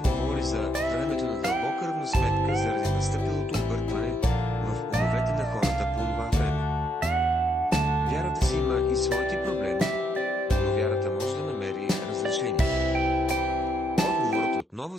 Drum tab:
CC |------|------|------|------|
HH |x-x-x-|x-x-x-|x-x-x-|x-x-x-|
SD |----r-|----r-|----o-|----o-|
BD |o-----|o-----|o-----|o-----|

CC |------|------|x-----|
HH |x-x-x-|x-x-x-|--x-x-|
SD |----o-|----o-|----o-|
BD |o-----|o-----|o-----|